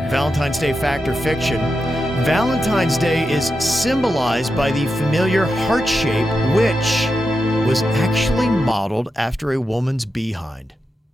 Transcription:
0.00 4.40 E1 soft
0.00 0.45 E2 soft
0.00 4.40 E2 soft
0.00 4.40 B3 soft
0.00 4.40 E4 soft
0.00 4.39 G4 soft
0.00 4.40 G4 soft
0.00 4.40 B4 medium
0.00 3.27 E5 soft
0.00 4.40 E5 soft
0.00 4.40 E5 medium
0.00 4.40 G5 soft
0.00 sub drop soft
0.46 1.60 E2 soft
1.04 3.87 E3 soft
1.61 2.16 E2 medium
2.17 2.73 E2 soft
2.74 3.29 E2 soft
3.31 4.48 E2 soft
3.88 4.48 E3 soft
4.43 8.71 A1 soft
4.43 8.71 A2 soft
4.43 4.99 A2 medium
4.43 8.71 C4 medium
4.43 8.71 E4 soft
4.43 8.71 A4 medium
4.43 8.71 C5 soft
4.43 8.71 E5 medium
4.43 8.71 A5 soft
5.01 6.11 A2 soft
5.57 8.36 A3 soft
5.57 8.71 G5 soft
6.12 6.68 A2 medium
6.69 7.24 A2 soft
7.25 7.79 A2 soft
7.81 8.71 A2 medium
8.37 8.71 A3 soft
8.37 8.71 B5 soft

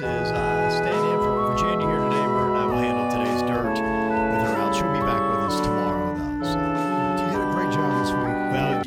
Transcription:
0.03 3.60 B2 medium
0.03 0.94 E3 medium
0.03 1.51 G#4 soft
0.03 0.93 B4 medium
0.03 0.95 G#5 medium
0.92 2.73 G#3 medium
0.92 2.73 E5 soft
0.92 1.39 B5 medium
1.37 1.79 C#6 medium
1.80 2.28 E4 soft
1.80 2.74 B5 medium
2.26 3.65 F#4 medium
2.71 3.63 B3 medium
2.71 3.65 D5 soft
2.71 3.64 G#5 medium
3.63 5.44 C#3 medium
3.63 4.57 A3 medium
3.63 4.55 E4 soft
3.63 4.10 C#5 medium
3.63 4.58 A5 medium
4.10 4.56 B4 medium
4.55 5.48 G3 medium
4.55 5.45 E4 soft
4.55 6.12 A4 medium
4.55 5.03 B5 medium
5.02 5.49 C#6 medium
5.46 6.12 D3 medium
5.46 6.12 F#3 soft
5.46 7.30 D4 soft
5.46 6.13 B5 medium
6.40 7.35 C#3 medium
6.40 6.89 E3 medium
6.40 7.29 A4 soft
6.40 7.36 A5 medium
6.87 7.35 F#3 soft
7.33 8.83 B2 soft
7.33 8.24 G3 soft
7.33 8.83 D4 soft
7.33 8.28 G4 soft
7.33 8.26 B5 medium
8.25 8.83 G3 soft
8.25 8.74 B4 soft
8.25 8.83 G5 medium
8.73 8.83 A4 soft

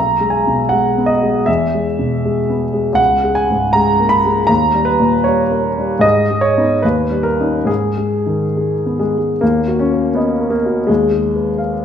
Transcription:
0.00 1.43 B1 soft
0.00 0.31 A#5 medium
0.20 0.61 G#3 soft
0.30 0.70 G#5 medium
0.47 0.87 B2 soft
0.69 1.13 G#3 soft
0.69 1.09 F#5 medium
0.97 1.38 B3 soft
1.06 1.46 D#5 medium
1.23 1.48 G#3 soft
1.46 2.95 E2 medium
1.46 1.85 E5 medium
1.74 2.14 G#3 soft
1.99 2.39 B2 soft
2.25 2.64 G#3 soft
2.50 2.89 B3 soft
2.73 2.98 G#3 soft
2.93 4.42 C#2 medium
2.93 3.35 F#5 medium
3.24 3.64 G#3 soft
3.35 3.73 G#5 medium
3.50 3.90 G#2 soft
3.73 4.15 G#3 soft
3.73 4.11 A#5 medium
4.00 4.40 A#3 soft
4.09 4.48 B5 medium
4.25 4.50 G#3 soft
4.47 5.99 D#2 medium
4.47 4.86 A#5 medium
4.74 5.15 G3 soft
4.85 5.24 B4 medium
5.00 5.41 A#2 soft
5.24 5.67 G3 soft
5.24 6.02 C#5 medium
5.51 5.93 A#3 soft
5.78 6.04 G3 soft
5.99 6.79 G#2 medium
5.99 6.42 D#5 medium
6.31 6.73 G#3 soft
6.41 6.82 C#5 medium
6.57 6.81 B3 soft
6.57 6.81 D#4 soft
6.82 7.66 D#2 medium
6.82 7.25 B4 medium
7.11 7.56 G3 soft
7.23 7.67 A#4 medium
7.40 7.66 C#4 soft
7.40 7.66 D#4 soft
7.65 9.36 G#2 soft
7.65 8.99 G#4 medium
7.97 8.44 G#3 soft
8.26 8.73 D#3 soft
8.57 8.98 G#3 soft
8.86 9.31 B3 soft
8.99 9.16 G#3 medium
9.18 9.43 G#3 soft
9.41 10.86 D#2 soft
9.41 9.79 A#3 medium
9.68 10.07 F#4 soft
9.79 10.17 C#4 medium
9.93 10.32 A#4 soft
10.15 10.52 B3 medium
10.15 10.55 D#5 soft
10.40 10.79 A#4 soft
10.50 10.88 A#3 medium
10.66 10.89 F#4 soft
10.87 11.84 D#2 soft
10.87 11.59 G#3 medium
11.12 11.50 G#4 soft
11.36 11.74 B4 soft
11.58 11.84 F5 soft

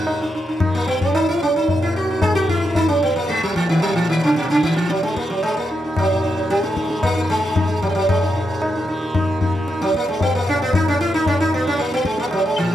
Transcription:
0.00 1.18 D#2 medium
0.00 1.72 A#2 medium
0.00 0.07 D#3 medium
0.00 0.30 G#3 medium
0.07 0.63 D#3 medium
0.07 0.20 D#4 soft
0.07 tabla na medium
0.22 0.34 D#4 soft
0.35 0.47 D#4 soft
0.49 0.60 D#4 soft
0.60 2.28 D#3 medium
0.60 0.86 D#4 soft
0.60 tabla na medium
0.60 tabla ge medium
0.75 0.87 A#3 medium
0.87 1.01 B3 loud
0.87 tabla te medium
1.01 1.14 C#4 medium
1.01 tabla ge medium
1.15 3.38 D#2 medium
1.15 1.28 D#4 loud
1.15 tabla na medium
1.29 1.42 E4 medium
1.43 1.56 C#4 medium
1.56 1.68 D#4 medium
1.68 1.94 D#4 soft
1.68 tabla tin medium
1.68 tabla ge medium
1.73 3.92 A#2 medium
1.82 1.96 E4 medium
1.96 2.22 F#4 medium
2.11 2.35 D#4 soft
2.22 2.35 G#4 loud
2.22 tabla na medium
2.22 tabla ge medium
2.28 2.83 D#3 medium
2.35 2.49 F#4 loud
2.49 2.77 E4 loud
2.49 tabla ge medium
2.63 2.75 D#4 soft
2.75 2.88 D#4 loud
2.75 tabla tin medium
2.75 tabla ge medium
2.83 4.46 D#3 medium
2.88 3.01 C#4 loud
3.03 3.15 B3 loud
3.16 3.30 A#3 medium
3.29 3.43 G#3 loud
3.29 tabla te medium
3.39 5.57 D#2 medium
3.39 tabla te medium
3.43 3.55 F#3 medium
3.56 3.68 E3 medium
3.56 tabla ke medium
3.69 3.82 D#3 medium
3.69 tabla te medium
3.82 3.95 F#3 loud
3.82 tabla na medium
3.92 6.11 A#2 medium
3.92 4.09 E3 medium
4.09 4.23 D#3 medium
4.24 4.36 C#3 medium
4.36 4.50 B2 loud
4.36 tabla te medium
4.46 5.02 D#3 medium
4.46 tabla te medium
4.51 4.63 C#3 loud
4.63 4.76 D#3 medium
4.63 tabla ke medium
4.76 4.90 E3 medium
4.76 tabla te medium
4.90 5.03 F#3 loud
4.90 tabla te medium
5.02 6.66 D#3 medium
5.02 5.16 G#3 medium
5.02 tabla te medium
5.16 5.30 A#3 medium
5.16 tabla ke medium
5.30 5.43 F#3 medium
5.30 tabla te medium
5.43 5.56 G#3 loud
5.43 tabla na medium
5.57 7.75 D#2 medium
5.57 5.69 A#3 medium
5.71 5.83 D#4 soft
5.84 6.08 D#4 soft
5.97 6.50 F#3 medium
5.97 tabla na medium
5.97 tabla ge medium
6.11 8.29 A#2 medium
6.11 6.23 D#4 soft
6.24 6.36 D#4 soft
6.37 6.62 D#4 soft
6.50 7.03 G#3 loud
6.50 tabla te medium
6.63 7.20 D#3 medium
6.63 6.75 D#4 soft
6.63 tabla te medium
6.77 6.89 D#4 soft
6.77 tabla ke medium
6.90 7.14 D#4 soft
6.90 tabla te medium
7.03 7.29 A#3 loud
7.03 tabla na medium
7.03 tabla ge medium
7.16 7.41 D#4 soft
7.20 8.84 D#3 medium
7.29 7.82 G#3 loud
7.29 tabla te medium
7.42 7.54 D#4 soft
7.56 7.68 D#4 soft
7.56 tabla na medium
7.56 tabla ge medium
7.69 7.94 D#4 soft
7.75 9.92 D#2 medium
7.82 7.88 F#3 medium
7.82 tabla ge medium
7.89 7.94 G#3 medium
7.95 8.08 F#3 medium
8.09 8.85 G#3 medium
8.09 tabla na loud
8.09 tabla ge loud
8.22 8.34 D#4 soft
8.29 10.45 A#2 medium
8.36 8.60 D#4 soft
8.62 8.74 D#4 soft
8.62 tabla na medium
8.76 8.87 D#4 soft
8.84 9.36 D#3 medium
8.88 9.00 D#4 soft
8.88 tabla na medium
9.01 9.14 D#4 soft
9.15 9.40 D#4 soft
9.15 tabla na medium
9.15 tabla ge medium
9.36 10.99 D#3 medium
9.41 9.54 D#4 soft
9.41 tabla ge medium
9.55 9.67 D#4 soft
9.68 9.93 D#4 soft
9.68 tabla te medium
9.81 9.95 F#3 medium
9.81 tabla te medium
9.92 12.06 D#2 medium
9.92 tabla ke medium
9.96 10.08 A#3 medium
10.08 10.22 G#3 medium
10.08 tabla te medium
10.21 10.35 B3 loud
10.21 tabla tin medium
10.21 tabla ge medium
10.35 10.48 A#3 medium
10.45 12.61 A#2 medium
10.45 10.62 C#4 loud
10.62 10.75 B3 loud
10.73 10.88 D#4 loud
10.73 tabla na medium
10.73 tabla ge medium
10.88 11.00 C#4 loud
10.99 11.53 D#3 medium
10.99 11.14 E4 loud
10.99 tabla te medium
11.14 11.26 D#4 loud
11.26 11.40 C#4 loud
11.26 tabla tin medium
11.26 tabla ge medium
11.40 11.54 D#4 loud
11.53 12.74 D#3 medium
11.53 11.67 B3 loud
11.53 tabla na medium
11.67 11.80 C#4 loud
11.78 11.93 A#3 loud
11.78 tabla te medium
11.92 12.05 B3 loud
11.92 tabla te medium
12.05 12.74 D#2 medium
12.05 12.19 G#3 medium
12.05 tabla ke medium
12.18 12.27 A#3 medium
12.18 tabla te medium
12.28 12.31 G#3 medium
12.28 tabla na medium
12.33 12.45 F#3 medium
12.46 12.59 G#3 medium
12.58 12.74 A#2 medium
12.58 12.72 E3 medium

